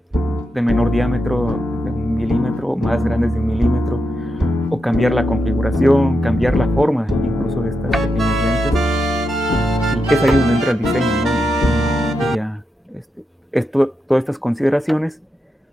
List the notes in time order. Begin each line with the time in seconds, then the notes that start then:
0.13 D2 D3 F3 A3 F4
0.68 A1 A2 D3 F3 A3 F4
1.47 D2 D3 F3 A3
1.52 F4
2.29 D2 D3 F3 A#3 F4
2.81 D2 D3 F3 A#3
2.85 F4
3.62 D2 D3 F3 A#3 F4
4.40 E2 D3 E3 G#3 B3 E4
4.92 B1 B2 D3 G#3 B3
4.96 E4
5.72 E2 D3 E3 G#3 B3
5.76 E4
6.35 F#1
6.41 G1
6.48 G#1
6.54 A1 A2 C#3 E3 A3 E4
7.08 E1 E2 C#3 E3 A3
7.13 E4
7.88 A1 A2 C#3 E3 A3 E4
7.92 A1 C#4 A4 C#5
8.18 E4 C#5 E5
8.70 D2 D3 F3 A3 F4
8.75 D5 F5
9.28 A4 F5 A5
9.50 A1 A2 D3 F3 A3
9.54 F4
9.79 A4 F5 A5
10.06 G4 E5 G5
10.31 D2 D3 F3 A3 F4
10.56 F4 D5
10.60 F5
10.83 D2 D3 F3 A#3 E4 A#4 E5
10.87 F4
10.93 F5
10.98 E4 C5 E5
11.23 D4 A#4 D5
11.61 D2 D3 F3 A#3 F4
12.16 A#3 G4 A#4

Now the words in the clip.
de menor diámetro, de un milímetro, más grandes de un milímetro, o cambiar la configuración, cambiar la forma incluso de estas pequeñas lentes. Y es ahí donde entra el diseño, ¿no? Y, y ya este, esto, todas estas consideraciones